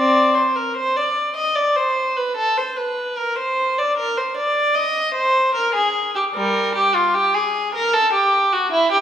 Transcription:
0.00 0.32 C4 medium
0.00 0.32 D5 medium
0.35 0.56 C5 medium
0.56 0.76 A#4 medium
0.76 0.96 C5 medium
0.96 1.36 D5 medium
1.36 1.56 D#5 medium
1.55 1.76 D5 medium
1.76 2.16 C5 medium
2.17 2.37 B4 medium
2.36 2.56 A4 medium
2.57 2.77 C5 medium
2.77 3.17 B4 medium
3.18 3.37 A#4 medium
3.38 3.77 C5 medium
3.78 3.97 D5 medium
3.97 4.16 A#4 medium
4.17 4.36 C5 medium
4.37 4.75 D5 medium
4.75 5.15 D#5 medium
5.14 5.54 C5 medium
5.54 5.74 A#4 medium
5.74 6.14 G#4 medium
6.15 6.23 G4 medium
6.35 6.72 G3 medium
6.35 6.74 A#4 medium
6.75 6.94 G4 medium
6.95 7.15 F4 medium
7.14 7.34 G4 medium
7.34 7.74 G#4 medium
7.75 7.93 A#4 medium
7.93 8.13 A4 loud
8.13 8.51 G4 medium
8.53 8.72 F#4 medium
8.72 8.91 E4 loud
8.92 9.01 G4 medium

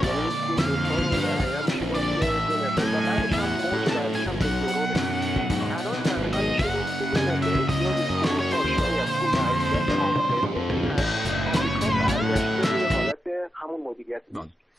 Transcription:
0.03 0.25 A#1 medium
0.03 1.40 A#2 medium
0.03 0.58 D5 medium
0.03 kick loud
0.03 open hi-hat medium
0.30 0.55 D3 medium
0.30 open hi-hat soft
0.57 1.01 F2 medium
0.57 1.93 D3 medium
0.57 1.63 F5 medium
0.57 snare loud
0.57 open hi-hat medium
0.84 1.64 F3 medium
0.84 open hi-hat soft
0.99 kick medium
1.11 1.34 G2 medium
1.11 2.21 D4 medium
1.11 kick medium
1.11 open hi-hat medium
1.38 2.21 C4 medium
1.38 kick medium
1.38 open hi-hat medium
1.65 2.21 F3 medium
1.65 snare loud
1.65 open hi-hat medium
1.81 2.13 A#1 medium
1.94 2.21 D3 medium
1.94 2.20 D5 medium
1.94 open hi-hat soft
2.21 2.43 A1 medium
2.21 2.74 A2 medium
2.21 2.78 E5 medium
2.21 kick loud
2.21 open hi-hat medium
2.48 3.02 F#3 medium
2.48 open hi-hat soft
2.75 4.12 A2 medium
2.75 3.20 A2 medium
2.75 3.33 G#5 loud
2.75 snare loud
2.75 open hi-hat medium
3.03 3.86 F#3 medium
3.03 open hi-hat soft
3.18 kick medium
3.31 3.53 E2 medium
3.31 4.40 E4 medium
3.31 3.88 F#5 medium
3.31 kick loud
3.31 open hi-hat medium
3.59 4.41 C#4 medium
3.59 open hi-hat soft
3.72 4.15 A2 medium
3.86 4.67 F#3 medium
3.86 3.95 A5 medium
3.86 snare loud
3.86 open hi-hat medium
4.13 4.40 A2 medium
4.13 4.22 G#5 loud
4.13 open hi-hat soft
4.26 4.40 F#1 medium
4.40 4.62 B1 medium
4.40 4.93 B2 medium
4.40 6.33 F#5 medium
4.40 kick loud
4.40 open hi-hat medium
4.68 5.21 F#3 medium
4.68 open hi-hat medium
4.94 5.38 F#2 medium
4.94 6.29 B2 medium
4.94 snare loud
4.94 open hi-hat medium
5.22 6.03 F#3 medium
5.22 open hi-hat medium
5.36 kick medium
5.49 5.71 G#2 medium
5.49 6.59 D#4 medium
5.49 kick medium
5.49 open hi-hat medium
5.77 6.59 B3 medium
5.77 open hi-hat medium
5.92 snare soft
6.04 6.59 F#3 medium
6.04 snare loud
6.04 open hi-hat medium
6.17 6.50 G#1 medium
6.31 6.59 B2 medium
6.31 6.59 D#5 medium
6.31 open hi-hat soft
6.59 6.81 F#1 loud
6.59 7.96 F#2 medium
6.59 7.16 F#5 medium
6.59 kick loud
6.59 open hi-hat medium
6.87 7.14 C#3 medium
6.87 open hi-hat soft
7.13 7.57 F#2 medium
7.13 8.50 C#3 medium
7.13 7.28 G#5 loud
7.13 snare loud
7.13 open hi-hat medium
7.30 7.35 F#5 medium
7.42 8.22 F#3 medium
7.42 7.68 E5 medium
7.42 open hi-hat soft
7.55 kick medium
7.69 7.90 C#2 medium
7.69 8.79 C#4 medium
7.69 8.25 D#5 medium
7.69 kick medium
7.69 open hi-hat medium
7.84 snare soft
7.96 8.78 A#3 medium
7.96 open hi-hat soft
8.10 8.53 F#2 medium
8.23 8.78 F#3 medium
8.23 8.36 C#5 medium
8.23 snare loud
8.23 open hi-hat medium
8.39 8.52 C#5 medium
8.51 8.79 C#3 medium
8.51 10.43 C5 medium
8.51 open hi-hat soft
8.64 8.79 D#2 medium
8.78 9.00 A#1 medium
8.78 10.15 A#2 medium
8.78 kick loud
8.78 open hi-hat medium
9.07 9.32 D3 medium
9.07 open hi-hat medium
9.33 9.76 F2 medium
9.33 10.70 D3 medium
9.33 snare loud
9.33 open hi-hat medium
9.60 10.42 F3 medium
9.60 open hi-hat medium
9.74 kick medium
9.88 10.10 G2 medium
9.88 10.98 D4 medium
9.88 kick medium
9.88 snare medium
10.16 10.98 C4 medium
10.16 high tom medium
10.29 high tom medium
10.43 10.98 F3 medium
10.43 mid tom medium
10.56 10.89 F2 medium
10.70 10.98 D3 medium
10.70 floor tom medium
10.83 floor tom medium
10.98 11.09 A1 medium
10.98 11.79 A2 medium
10.98 kick loud
10.98 crash loud
11.25 11.47 F#1 medium
11.25 12.08 F#3 medium
11.25 closed hi-hat medium
11.53 12.07 F#1 medium
11.53 12.90 C#4 medium
11.53 12.06 C#5 medium
11.53 snare loud
11.53 closed hi-hat medium
11.80 12.89 A2 medium
11.80 closed hi-hat medium
12.08 12.63 F#3 medium
12.08 12.60 F#5 loud
12.08 kick loud
12.08 closed hi-hat medium
12.22 12.76 A2 medium
12.35 13.13 E4 medium
12.35 kick medium
12.35 closed hi-hat medium
12.63 13.13 F#3 medium
12.63 13.13 E5 medium
12.63 snare loud
12.63 closed hi-hat medium
12.78 snare soft
12.90 13.01 A1 medium
12.90 13.13 A2 medium
12.90 kick medium
12.90 closed hi-hat medium

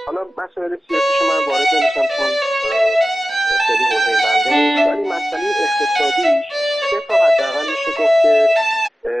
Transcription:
0.91 1.48 C#5 medium
1.52 1.81 F#5 medium
1.82 2.11 E5 medium
2.11 2.41 D5 medium
2.42 2.71 C#5 medium
2.71 3.01 E5 medium
3.01 3.30 F#5 medium
3.31 3.59 G5 medium
3.60 3.89 A5 medium
3.91 4.19 G5 medium
4.19 4.48 F#5 medium
4.49 4.77 D4 medium
4.77 4.85 E5 medium
5.06 5.35 F#5 medium
5.35 5.93 G#5 medium
5.95 6.24 F#5 medium
6.24 6.32 E5 medium
6.52 6.80 D5 medium
6.82 6.90 C#5 medium
7.11 7.38 E5 medium
7.39 7.68 D5 medium
7.68 7.97 C#5 medium
7.98 8.55 E5 medium
8.56 8.85 A5 medium
8.85 8.89 G#5 medium

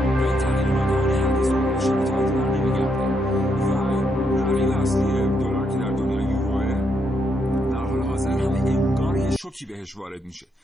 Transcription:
0.00 4.91 C2 medium
0.00 4.91 G2 medium
0.00 4.92 C4 medium
0.00 4.92 G4 medium
0.00 4.94 C5 medium
0.00 4.92 D5 medium
4.92 9.36 C2 medium
4.92 9.36 G2 medium
4.92 9.36 C4 medium
5.76 9.36 G4 medium
6.67 9.36 D5 medium

